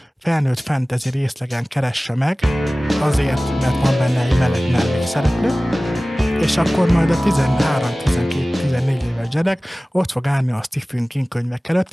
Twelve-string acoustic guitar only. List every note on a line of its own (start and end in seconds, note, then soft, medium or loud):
2.43 2.67 D3 medium
2.43 2.67 F#3 medium
2.43 2.64 A3 medium
2.43 2.65 D4 medium
2.43 2.66 E4 medium
2.43 2.68 A4 medium
2.65 2.78 A3 medium
2.65 2.78 D4 medium
2.65 2.78 E4 medium
2.65 2.76 A4 medium
2.78 2.89 A3 soft
2.78 2.89 D4 soft
2.78 2.89 E4 medium
2.78 2.90 A4 medium
2.89 3.13 D3 medium
2.89 3.13 F#3 medium
2.89 3.12 A3 medium
2.89 3.13 D4 medium
2.89 3.13 E4 medium
2.89 3.14 A4 medium
3.12 3.25 B3 medium
3.12 3.24 C#4 medium
3.12 3.23 E4 medium
3.12 3.22 A4 medium
3.23 3.49 B3 soft
3.23 3.48 C#4 soft
3.23 3.47 E4 soft
3.23 3.46 A4 medium
3.47 3.73 B3 soft
3.47 3.72 C#4 soft
3.47 3.71 E4 medium
3.47 3.70 A4 medium
3.72 3.83 B3 soft
3.72 3.83 C#4 soft
3.72 3.83 E4 medium
3.72 3.84 A4 medium
3.83 4.07 C#3 medium
3.83 4.07 E3 medium
3.83 4.04 B3 medium
3.83 4.06 C#4 medium
3.83 4.07 E4 medium
3.83 4.08 A4 medium
4.06 4.18 B3 medium
4.06 4.18 C#4 medium
4.06 4.17 E4 medium
4.06 4.16 A4 medium
4.17 4.30 B3 soft
4.17 4.31 C#4 soft
4.17 4.30 E4 soft
4.17 4.30 A4 soft
4.30 4.54 F3 medium
4.30 4.51 A3 medium
4.30 4.52 C4 medium
4.30 4.54 F4 medium
4.30 4.54 A4 medium
4.52 4.65 A3 medium
4.52 4.66 C4 medium
4.52 4.65 F4 medium
4.52 4.63 A4 medium
4.65 4.77 C4 soft
4.65 4.77 F4 medium
4.65 4.77 A4 medium
4.76 5.01 F3 medium
4.76 4.98 A3 medium
4.76 4.99 C4 medium
4.76 5.01 F4 medium
4.76 5.02 A4 medium
5.00 5.12 A3 medium
5.00 5.13 C4 medium
5.00 5.13 F4 medium
5.00 5.10 A4 medium
5.12 5.23 C4 soft
5.12 5.24 F4 medium
5.12 5.24 A4 medium
5.23 5.36 A#2 medium
5.23 5.36 D3 medium
5.23 5.36 A#3 medium
5.23 5.36 C4 medium
5.23 5.35 F4 medium
5.23 5.34 A#4 medium
5.35 5.61 A#3 soft
5.35 5.60 C4 soft
5.35 5.59 F4 soft
5.35 5.58 A#4 medium
5.59 5.70 A#3 soft
5.59 5.71 C4 medium
5.59 5.72 F4 medium
5.59 5.71 A#4 medium
5.71 5.95 A#2 medium
5.71 5.95 D3 medium
5.71 5.93 A#3 medium
5.71 5.94 C4 medium
5.71 5.95 F4 medium
5.71 5.96 A#4 medium
5.95 6.18 A#3 medium
5.95 6.18 C4 medium
5.95 6.18 F4 medium
5.95 6.19 A#4 medium
6.17 6.41 D3 medium
6.17 6.39 A3 medium
6.17 6.40 E4 medium
6.17 6.42 F#4 medium
6.17 6.43 A4 medium
6.40 6.53 A3 medium
6.40 6.54 E4 medium
6.40 6.53 F#4 medium
6.40 6.52 A4 medium
6.53 6.64 E4 soft
6.53 6.65 F#4 soft
6.53 6.65 A4 medium
6.64 6.88 D3 medium
6.64 6.87 A3 medium
6.64 6.88 E4 medium
6.64 6.89 F#4 medium
6.64 6.89 A4 medium
6.88 7.00 B3 medium
6.88 7.01 C#4 medium
6.88 7.00 E4 medium
6.88 6.98 A4 medium
7.00 7.25 B3 soft
7.00 7.25 C#4 soft
7.00 7.24 E4 soft
7.00 7.23 A4 medium
7.24 7.49 B3 soft
7.24 7.48 C#4 soft
7.24 7.47 E4 soft
7.24 7.46 A4 medium
7.47 7.58 B3 soft
7.47 7.58 C#4 medium
7.47 7.58 E4 soft
7.47 7.59 A4 medium
7.58 7.82 C#3 medium
7.58 7.83 E3 medium
7.58 7.81 B3 medium
7.58 7.82 C#4 medium
7.58 7.83 E4 medium
7.58 7.83 A4 medium
7.83 8.06 B3 medium
7.83 8.07 C#4 medium
7.83 8.07 E4 medium
7.83 8.07 A4 medium
8.06 8.30 F3 medium
8.06 8.28 A3 medium
8.06 8.30 C4 medium
8.06 8.31 F4 medium
8.06 8.31 A4 medium
8.29 8.42 A3 medium
8.29 8.42 C4 medium
8.29 8.42 F4 medium
8.29 8.40 A4 medium
8.41 8.52 C4 soft
8.41 8.53 F4 soft
8.41 8.53 A4 medium
8.52 8.76 F3 medium
8.52 8.75 A3 medium
8.52 8.76 C4 medium
8.52 8.77 F4 medium
8.52 8.78 A4 medium
8.76 8.88 A3 medium
8.76 8.89 C4 medium
8.76 8.88 F4 medium
8.76 8.86 A4 medium
8.88 9.00 C4 soft
8.88 9.00 F4 medium
8.88 9.00 A4 soft
9.00 9.12 A#2 medium
9.00 9.12 D3 medium
9.00 9.13 A#3 medium
9.00 9.12 C4 medium
9.00 9.11 F4 medium
9.00 9.10 A#4 medium
9.11 9.36 A#3 soft
9.11 9.35 C4 soft
9.11 9.34 F4 soft
9.11 9.33 A#4 medium
9.34 9.46 A#3 soft
9.34 9.47 C4 soft
9.34 9.47 F4 medium
9.34 9.47 A#4 medium
9.47 9.70 A#2 medium
9.47 9.71 D3 medium
9.47 9.69 A#3 medium
9.47 9.70 C4 medium
9.47 9.71 F4 medium
9.47 9.71 A#4 medium
9.70 9.94 A#3 medium
9.70 9.94 C4 medium
9.70 9.95 F4 medium
9.70 9.95 A#4 medium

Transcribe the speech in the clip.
felnőtt fantasy részlegen keresse meg, azért, mert van benne egy meleg mellékszereplő, és akkor majd a 13-12-14 éves gyerek ott fog állni a Stephen King könyvek előtt,